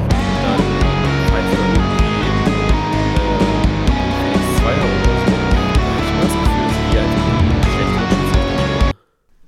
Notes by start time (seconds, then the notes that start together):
Already playing: G#2 C#3
0.11 F#1 F#2 C#3 F#3 A#3 C#4 F#4 A#4 C#5 G#5, kick, crash
0.35 F#2 C#3 F#3, crash
0.47 snare
0.58 F#1 F#2 C#3 F#3 F#5, snare, crash
0.62 F#4
0.81 F#1 F#2 C#3 F#3 G#4 G#5, kick, crash
1.04 C#2 F#2 C#3 F#3 A#3 C#4 F#4, crash
1.08 A#4 A#5
1.28 F#1 F#2 C#3 F#3, kick, crash
1.51 F#1 F#2 C#3 F#3 A#5, snare, crash
1.56 A#4
1.74 F#1 F#2 C#3 F#3, kick, crash
1.79 G#4 G#5
1.89 snare
1.97 G#1 G#2 D#3 G#3 B3 D#4 G#4, kick, crash
2.21 G#1 G#2 D#3 G#3 F#4 F#5, crash
2.36 snare
2.45 G#1 G#2 D#3 G#3 G#4 G#5, snare, crash
2.69 G#2 D#3 G#3, kick, crash
2.73 D#4 D#5
2.92 G#1 G#2 D#3 G#3 B3 D#4 G#4, crash
3.16 G#1 G#2 D#3 G#3, kick, crash
3.39 G#1 G#2 D#3 G#3, snare, crash
3.63 G#1 G#2 D#3 G#3, kick, crash
3.87 B0 B1 F#2 B2 F#3 C#4 C#5 D#5, kick, crash
3.91 C#4
4.10 B1 F#2 B2, crash
4.34 B0 B1 F#2 B2 F#5, snare, crash
4.39 F#4
4.57 B0 B1 F#2 B2 G#5, kick, crash
4.61 G#4
4.80 F#1 B1 F#2 B2 F#3 A#4 A#5, crash
4.84 C#4
5.04 B0 B1 F#2 B2, kick, crash
5.27 B0 B1 F#2 B2, snare, crash
5.33 A#4 A#5
5.51 B0 B1 F#2 B2, kick, crash
5.57 G#4 G#5
5.72 D1 D2 A2 D3 D4 A4 E5, kick, crash
5.76 E3 A3 D4 F#4 F#5
5.97 D1 D2 A2 D3 E4 E5, crash
6.22 D1 D2 A2 D3, snare, crash
6.45 D2 A2 D3 D4 D5, kick, crash
6.68 D1 D2 A2 D3 E3 A3 D4 E4, crash
6.73 E5
6.91 D1 D2 A2 D3, kick, crash
7.15 D1 D2 A2 D3, snare
7.27 high tom
7.39 F1 D2 A2 D3, mid tom
7.50 floor tom
7.60 F#1 F#2 C#3 F#3 A#3 C#4 F#4 A#4 G#5, kick, crash
7.64 F#4 G#4 G#5
7.84 F#2 C#3 F#3, crash
7.98 F#4 F#5
8.08 F#1 F#2 C#3 F#3, snare, crash
8.32 F#1 F#2 C#3 F#3 C#5 C#6, kick, crash
8.56 C#2 F#2 C#3 F#3 A#3 C#4 F#4, crash
8.79 F#1 F#2 C#3 F#3, kick, crash